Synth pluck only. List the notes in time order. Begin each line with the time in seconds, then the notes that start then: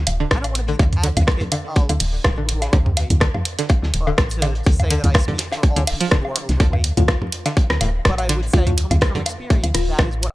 0.20 D3
0.68 D3
1.03 D3
1.52 D3
1.89 D3
2.38 D3
2.73 D3
3.21 D3
3.59 D3
4.07 D3
4.42 D3
4.91 D3
5.28 D3
5.76 D3
6.00 F3
6.11 D3
6.60 D3
6.97 A2
7.46 D3
7.81 A2
8.29 D3
8.67 A2
9.15 D3
9.50 A2
9.99 D3